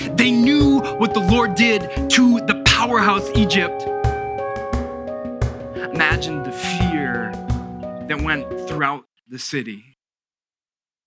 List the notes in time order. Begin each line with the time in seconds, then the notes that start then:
0.08 D#5
0.25 G#4, cajon slap
0.42 C#5, cajon slap
0.60 G#4, cajon bass
0.77 G5
0.95 cajon slap
1.11 G#4 G5
1.28 G5, cajon bass
1.62 C#5, cajon slap
1.80 cajon slap
1.96 C#4, cajon bass, cajon slap
2.32 E5
2.49 C#4, cajon slap
2.66 cajon bass
2.84 D#5
3.01 G#4, cajon slap
3.18 C#5, cajon slap
3.35 G#4, cajon bass
3.52 G5
3.70 cajon slap
3.87 G#4 G5
4.04 G5, cajon bass
4.38 C#5, cajon slap
4.56 cajon slap
4.73 B3, cajon bass, cajon slap
5.07 D#5
5.25 B3, cajon slap
5.42 cajon bass
5.60 C#5
5.76 F#4, cajon slap
5.94 B4, cajon slap
6.11 F#4, cajon bass
6.28 F#5
6.46 cajon slap
6.63 F#3 G5
6.80 F#5, cajon bass
7.14 B4, cajon slap
7.33 cajon slap
7.48 B3, cajon bass
7.68 cajon slap
7.83 D#5
8.01 B3
8.19 cajon bass, cajon slap
8.35 C#5, cajon slap
8.51 F#4
8.70 B4, cajon slap